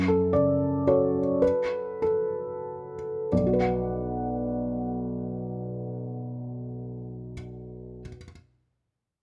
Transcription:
felt piano
Already playing: F#2
0.08 A4
0.33 C#3 D5
0.87 F#4 A4 C#5
1.42 B4
2.02 A4
3.32 B1 D5
3.39 B2
3.47 F#4
3.53 B4
3.60 F#5

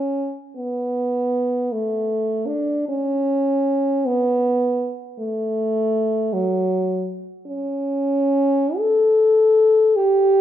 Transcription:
french horn
Already playing: C#4
0.57 B3
1.72 A3
2.47 D4
2.89 C#4
4.06 B3
5.20 A3
6.33 F#3
7.47 C#4
8.77 A4
9.96 G4

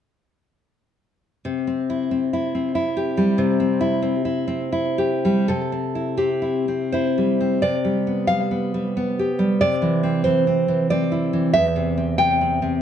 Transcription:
nylon-string guitar
1.45 C3
1.67 C4
1.90 E4
2.11 C4
2.33 E4
2.55 C4
2.75 E4
2.97 G4
3.17 G3
3.38 C3
3.60 C4
3.81 E4
4.02 C4
4.25 E4
4.48 C4
4.72 E4
4.98 G4
5.25 G3
5.48 C3 A4
5.72 C4
5.95 E4
6.17 C4 G4
6.42 E4
6.68 C4
6.92 E4 C5
7.18 G3
7.41 C4
7.62 C3 D5
7.85 G3
8.07 B3
8.27 G3 F5
8.51 B3
8.74 G3
8.97 B3
9.19 G4
9.39 G3
9.61 C3 D5
9.82 E3
10.03 C4
10.24 E3 C5
10.47 C4
10.68 E3
10.90 C4 D5
11.12 E4
11.33 E3
11.53 E2 E5
11.76 C3
11.97 C4
12.18 C3 G5
12.41 C4
12.62 C3

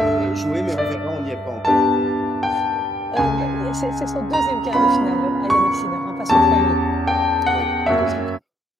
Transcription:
grand piano
0.00 G2 E5
0.78 D5
1.65 B3 D4 G4 A5
2.43 G5
3.17 C#2 G#5
4.33 A#5
4.73 B3 C#4 F4 B5
5.50 C#6
6.30 E2 C#4 G4 A5
7.07 G5
7.46 F#5
7.86 F#2 A#3 C#4 F#4 E5

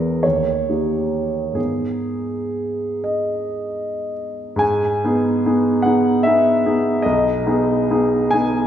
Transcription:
grand piano
Already playing: E2 G#3 B3 G#4 A#4 B4
0.23 D#2 C#5
0.69 A#3 D#4 G4
1.53 G#2 B3 D#4 G#4
3.04 D#5
4.56 G#2 G#5
5.04 B3 D#4 G#4
5.46 B3 D#4 G#4
5.82 B3 D#4 G#4 F#5
6.23 B3 D#4 G#4 E5
6.66 B3 D#4 G#4
7.02 B1 D#5
7.46 B3 D#4 G#4
7.90 B3 D#4 G#4
8.31 B3 D#4 G#4 G#5

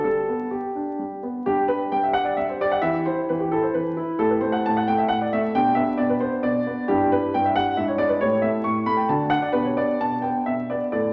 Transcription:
grand piano
0.04 G3 A4
0.29 B3
0.51 G4
0.75 D4
0.99 G3
1.23 B3
1.46 G3 D4 G4
1.68 G4 B4
1.92 G3 G5
2.03 E5
2.13 G4 F#5
2.25 D5
2.37 G3 E5
2.49 C5
2.61 G4 D5
2.71 F#5
2.82 E3 E4 G4 E5
3.06 E4 C5
3.29 E3 B4
3.40 G4
3.52 E4 A4
3.62 C5
3.74 E3 B4
3.97 E4
4.19 A2 E4 G4 A4
4.30 B4
4.41 A3 C5
4.52 F#5
4.66 A2 A5
4.77 F#5
4.88 A3 G5
4.98 E5
5.08 A2 F#5
5.22 D5
5.33 A3 E5
5.55 B2 D4 G4 G5
5.75 B3 E5
5.98 B2 D5
6.09 B4
6.20 B3 C5
6.43 B2 D5
6.67 B3
6.88 G2 D4 E4 G4
7.12 G3 B4
7.34 G2 G5
7.45 E5
7.56 G3 F#5
7.77 G#2 D4 E4 E5
7.88 C#5
7.98 G#3 D5
8.09 B4
8.21 A2 E4 G4 C#5
8.42 A3 E5
8.64 A2 C#6
8.86 A3 B5
8.97 G5
9.09 D3 D4 F#4 A5
9.30 D4 F#5
9.42 D5
9.52 B2 D4 G4 B4
9.65 C#5
9.77 B3 D5
10.01 B2 A5
10.22 B3 G5
10.46 B2 E5
10.70 B3 D5
10.92 A2 E4 A4 D5

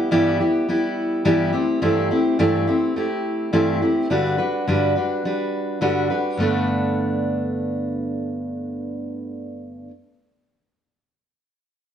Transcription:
steel-string acoustic guitar
Already playing: G3 B3 E4 G4
0.11 G2 E3 G3 B3 E4 G4
0.40 G3 B3 E4 G4
0.68 G3 B3 E4 G4
1.25 G2 E3 G3 B3 E4 G4
1.52 A3 C4 E4 G4
1.82 G2 E3 A3 C4 E4 G4
2.11 A3 C4 E4 G4
2.39 G2 E3 A3 C4 E4 G4
2.67 A3 C4 E4 G4
2.96 A3 C4 E4 G4
3.53 G2 E3 A3 C4 E4 G4
3.82 A3 C4 E4 G4
4.10 G2 D3 G3 D4 F#4 B4
4.38 G3 D4 F#4 B4
4.67 G2 D3 G3 D4 F#4 B4
4.96 G3 D4 F#4 B4
5.25 G3 D4 F#4 B4
5.81 G2 D3 G3 D4 F#4 B4
6.10 G3 D4 F#4 B4
6.37 G2 D3 A3 B3
6.42 D4 B4

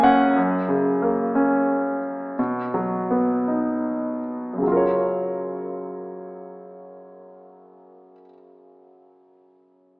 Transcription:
grand piano
Already playing: F#1 F#2 A#3 C#4 G#5
0.03 C#4 F#5
0.36 F#2
0.68 C#3
1.02 A#3
1.35 C#4
2.39 B2
2.74 F#3
3.11 B3
3.48 D#4
4.53 F#2
4.58 C#3
4.63 F#3
4.67 F4
4.72 A#4
4.77 C#5

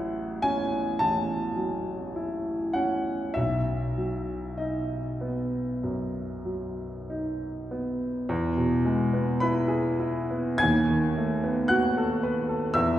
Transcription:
grand piano
Already playing: A1 F#3 E4 F#5
0.42 C#4 G#5
0.99 A1 A5
1.56 F#3
2.16 E4
2.73 C#4 F#5
3.34 B1 E5
3.98 F#3
4.58 D#4 D#5
5.21 B3
5.83 F#2
6.45 F#3
7.10 D#4
7.71 B3
8.29 E2
8.57 B2
8.85 G#3
9.13 B3
9.40 E4 B4 B5
9.68 G#4
9.99 E4
10.31 B3
10.58 D#2 G#5 G#6
10.89 D#3
11.17 A3
11.44 B3
11.68 F#4 F#5 F#6
11.97 A4
12.23 B4
12.49 A4
12.74 E2 E5 E6

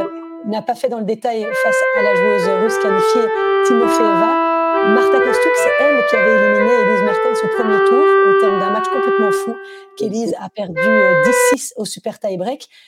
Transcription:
accordion
1.42 D5
1.50 C5
1.96 B4
2.43 A4
2.66 G4
2.88 A4
3.26 A4
3.35 G4
3.82 E4
4.74 G4
5.21 B4
5.27 A4
5.33 B4
5.58 E5
5.67 D5
6.13 C5
6.59 B4
7.07 A4
7.54 G4
7.60 F#4
7.67 G4
8.45 F#4
8.91 G4
10.77 C5
11.24 B4

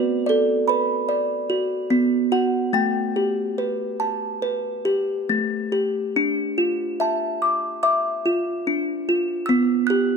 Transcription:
music box
Already playing: B3 F#4 B4
0.26 A4 D5
0.68 B4 B5
1.09 D5
1.50 F#4
1.90 B3
2.32 F#4 F#5
2.73 A3 G5
3.16 G4
3.58 B4
4.00 A5
4.42 B4
4.85 G4
5.29 A3
5.72 G4
6.16 D4
6.58 F4
7.00 E5 A5
7.42 D6
7.83 E5 D6
8.26 F4
8.67 D4
9.09 F4
9.46 B3 E6
9.87 G4 F#6

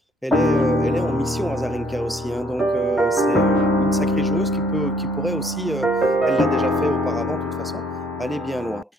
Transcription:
grand piano
0.31 D#2 A#2 D4 D#4 G4
2.59 G4 D5
2.97 F4 A#4
3.17 D4 G4
3.34 C2 G2 C4 D#4 G4
5.83 F4 A#4
6.01 G4 C5
6.22 A#4 D#5
6.38 F2 C3 D#4 F4 G#4

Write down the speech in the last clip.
elle est, euh, elle est en mission à Zarinka aussi. Hein, donc euh, c'est euh, une sacrée joueuse qui peut, qui pourrait aussi, elle l'a déjà fait auparavant de toute façon, aller bien loin.